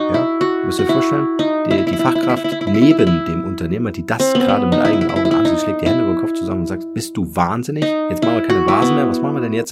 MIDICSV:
0, 0, Header, 1, 2, 480
1, 0, Start_track
1, 0, Tempo, 500000
1, 9258, End_track
2, 0, Start_track
2, 0, Title_t, "Qanun"
2, 0, Program_c, 0, 107
2, 0, Note_on_c, 0, 63, 62
2, 0, Note_on_c, 0, 66, 76
2, 135, Note_on_c, 0, 64, 64
2, 193, Note_off_c, 0, 63, 0
2, 388, Note_off_c, 0, 66, 0
2, 392, Note_on_c, 0, 66, 74
2, 752, Note_off_c, 0, 66, 0
2, 756, Note_on_c, 0, 66, 55
2, 851, Note_off_c, 0, 64, 0
2, 855, Note_on_c, 0, 64, 61
2, 1335, Note_on_c, 0, 63, 64
2, 1392, Note_off_c, 0, 64, 0
2, 1639, Note_on_c, 0, 64, 68
2, 1696, Note_off_c, 0, 63, 0
2, 1706, Note_off_c, 0, 64, 0
2, 1709, Note_on_c, 0, 64, 40
2, 1789, Note_off_c, 0, 64, 0
2, 1793, Note_on_c, 0, 64, 46
2, 1847, Note_off_c, 0, 64, 0
2, 1851, Note_on_c, 0, 64, 45
2, 1909, Note_off_c, 0, 64, 0
2, 1913, Note_on_c, 0, 64, 45
2, 1988, Note_off_c, 0, 64, 0
2, 1991, Note_on_c, 0, 64, 43
2, 2004, Note_off_c, 0, 66, 0
2, 2064, Note_off_c, 0, 64, 0
2, 2068, Note_on_c, 0, 64, 43
2, 2134, Note_off_c, 0, 64, 0
2, 2138, Note_on_c, 0, 64, 37
2, 2199, Note_off_c, 0, 64, 0
2, 2203, Note_on_c, 0, 64, 40
2, 2267, Note_off_c, 0, 64, 0
2, 2270, Note_on_c, 0, 64, 34
2, 2342, Note_off_c, 0, 64, 0
2, 2346, Note_on_c, 0, 64, 41
2, 2414, Note_off_c, 0, 64, 0
2, 2418, Note_on_c, 0, 64, 39
2, 2501, Note_off_c, 0, 64, 0
2, 2505, Note_on_c, 0, 64, 36
2, 2558, Note_off_c, 0, 64, 0
2, 2562, Note_on_c, 0, 64, 36
2, 2629, Note_off_c, 0, 64, 0
2, 2633, Note_on_c, 0, 64, 41
2, 2699, Note_off_c, 0, 64, 0
2, 2703, Note_on_c, 0, 64, 41
2, 2784, Note_off_c, 0, 64, 0
2, 2788, Note_on_c, 0, 64, 46
2, 2863, Note_off_c, 0, 64, 0
2, 2867, Note_on_c, 0, 64, 46
2, 2940, Note_off_c, 0, 64, 0
2, 2944, Note_on_c, 0, 64, 53
2, 4028, Note_on_c, 0, 60, 66
2, 4175, Note_on_c, 0, 59, 65
2, 4220, Note_off_c, 0, 60, 0
2, 4224, Note_on_c, 0, 60, 56
2, 4281, Note_off_c, 0, 59, 0
2, 4281, Note_off_c, 0, 64, 0
2, 4304, Note_on_c, 0, 59, 60
2, 4362, Note_off_c, 0, 60, 0
2, 4532, Note_on_c, 0, 63, 70
2, 4653, Note_on_c, 0, 64, 79
2, 4710, Note_off_c, 0, 63, 0
2, 4728, Note_off_c, 0, 64, 0
2, 4732, Note_on_c, 0, 64, 54
2, 4807, Note_off_c, 0, 64, 0
2, 4811, Note_on_c, 0, 64, 65
2, 4882, Note_off_c, 0, 64, 0
2, 4885, Note_on_c, 0, 64, 56
2, 4949, Note_off_c, 0, 64, 0
2, 4953, Note_on_c, 0, 64, 66
2, 5037, Note_off_c, 0, 64, 0
2, 5040, Note_on_c, 0, 64, 58
2, 5095, Note_off_c, 0, 64, 0
2, 5099, Note_on_c, 0, 64, 68
2, 5231, Note_on_c, 0, 63, 79
2, 5289, Note_off_c, 0, 64, 0
2, 5626, Note_on_c, 0, 64, 61
2, 5683, Note_off_c, 0, 63, 0
2, 5894, Note_off_c, 0, 59, 0
2, 6963, Note_off_c, 0, 64, 0
2, 7506, Note_on_c, 0, 63, 70
2, 7895, Note_on_c, 0, 64, 70
2, 7952, Note_off_c, 0, 63, 0
2, 8156, Note_on_c, 0, 66, 82
2, 8330, Note_off_c, 0, 64, 0
2, 8334, Note_on_c, 0, 64, 76
2, 8466, Note_on_c, 0, 59, 66
2, 9258, Note_off_c, 0, 59, 0
2, 9258, Note_off_c, 0, 64, 0
2, 9258, Note_off_c, 0, 66, 0
2, 9258, End_track
0, 0, End_of_file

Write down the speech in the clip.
Ja? Müsst ihr euch vorstellen, die, die Fachkraft neben dem Unternehmer, die das gerade mit eigenen Augen ansieht, schlägt die Hände über den Kopf zusammen und sagt, bist du wahnsinnig? Jetzt machen wir keine Vasen mehr. Was machen wir denn jetzt?